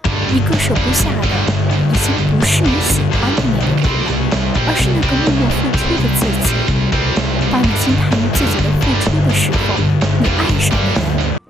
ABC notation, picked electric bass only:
X:1
M:4/4
L:1/8
Q:1/4=126
K:Cdor
V:1 name="Picked electric bass" clef=bass
G,,, G,,, G,,, F,,, G,,, G,,, G,,,2 | G,,, G,,, G,,, F,,, G,,, G,,, =B,,,2 | C,, C,, C,, B,,, C,, C,, C,,2 | C,, C,, C,, B,,, C,, C,, C,,2 |
G,,, G,,, G,,, F,,, G,,, G,,, G,,,2 | G,,, G,,, G,,, F,,, G,,, G,,, D,,2 |]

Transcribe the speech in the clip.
你割舍不下的，已经不是你喜欢的那个人了，而是那个默默付出的自己。当你惊叹于自己的付出的时候，你爱上的人，